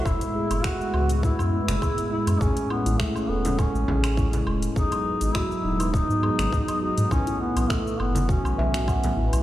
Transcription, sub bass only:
X:1
M:4/4
L:1/16
Q:"Swing 16ths" 1/4=102
K:F#dor
V:1 name="Sub bass" clef=bass
F,,, z2 F,,, z2 C,,3 F,, z F,,, z3 F,, | A,,, z2 A,,, z2 E,,,3 A,,, A,,,4 E,,, z | G,,, z2 G,,, z2 D,,,3 G,, z G,,, z3 G,, | B,,, z2 B,,, z2 F,,,3 B,,, B,,,4 A,,, B,,, |]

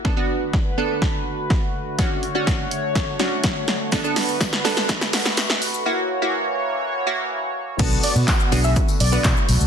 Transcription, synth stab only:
X:1
M:4/4
L:1/16
Q:1/4=124
K:Bm
V:1 name="Synth stab"
[B,DA] [B,DF]4 z [B,DA]6 z4 | [CDF]2 z [CDF]4- [CDF] z2 [CDF]4 z2 | [B,DA] [B,DA]4 z [B,DA]6 z4 | [^A,EF]2 z [A,EF]4- [A,EF] z2 [A,EF]4 z2 |
[B,DFA]4 z2 [B,DF^G]4 z [B,DFB]4 z |]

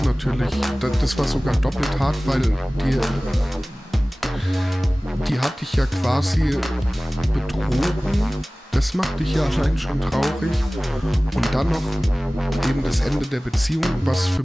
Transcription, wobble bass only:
X:1
M:4/4
L:1/16
Q:"Swing 16ths" 1/4=100
K:G#m
V:1 name="Wobble bass" clef=bass
G,,, F,,,2 C,,6 G,,,2 B,,, F,,, G,,,3 | F,,,2 F,,,3 E,,, F,,,2 z4 E,,, F,,3- | F,, E,,,2 z4 F,,4 B,,,3 E,,,2 | G,,,2 G,,,3 F,,, G,,,2 z4 F,,, G,,,3- |
G,,, F,,,2 C,,6 G,,,2 B,,, F,,, G,,,3 | F,,,2 F,,,3 E,,, F,,,2 z4 E,,, F,,3 |]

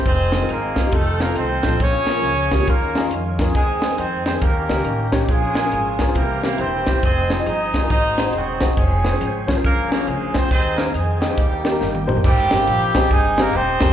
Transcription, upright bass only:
X:1
M:4/4
L:1/8
Q:"Swing" 1/4=138
K:Ab
V:1 name="Upright bass" clef=bass
F,,,2 A,,,2 F,,,2 C,, B,,, | B,,,2 D,,2 E,,2 F,,2 | E,,2 F,,2 E,, D,, =A,,,2 | B,,,2 A,,,2 C,,2 =E,,,2 |
F,,,2 G,,,2 A,,,2 _F,,,2 | F,,,2 A,,,2 G,,,2 =D,,2 | E,,2 F,,2 E,,2 G,,,2 | A,,, G,,, B,,,2 G,,,2 E,,, _F,,, |]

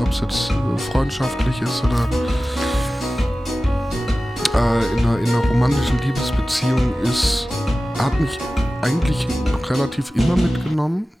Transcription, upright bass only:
X:1
M:4/4
L:1/8
Q:"Swing" 1/4=134
K:F#
V:1 name="Upright bass" clef=bass
F,,, A,,, G,,,2 F,,,2 A,,,2 | B,,, D,, C,,2 B,,,2 E,,,2 | F,,, A,,, G,,,2 F,,,2 A,,,2 | B,,, C,, D,, B,,, D,,2 E,,,2 |
F,,, G,,, A,,,2 C,,2 A,,,2 | B,,, C,, D,,2 z B,,, B,,, z |]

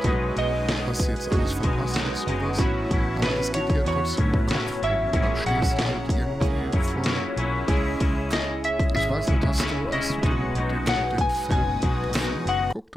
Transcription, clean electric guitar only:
X:1
M:4/4
L:1/16
Q:1/4=94
K:B
V:1 name="Clean electric guitar" clef=bass
[B,,F,G,D]2 [B,,F,G,D] [F,G,D]6- [F,G,D] [B,,F,G,D]2 [B,,F,G,D]2 [B,,F,G,D]2 | [=A,,F,CE]2 [A,,F,CE] [F,CE]6- [F,CE] [A,,F,CE]2 [A,,F,CE]2 [F,CE]2 | [A,,F,CE]2 [A,,F,CE] [F,CE]6- [F,CE] [A,,F,CE]2 [A,,F,CE]2 [A,,F,CE]2 | [C,G,CE]2 [C,G,CE] [G,CE]6- [G,CE] [C,G,CE]2 [C,G,CE]2 [C,G,CE]2 |
[B,,G,DF]2 [B,,G,DF] [G,DF]6- [G,DF] [B,,G,DF]2 [B,,G,DF]2 [B,,G,DF]2 |]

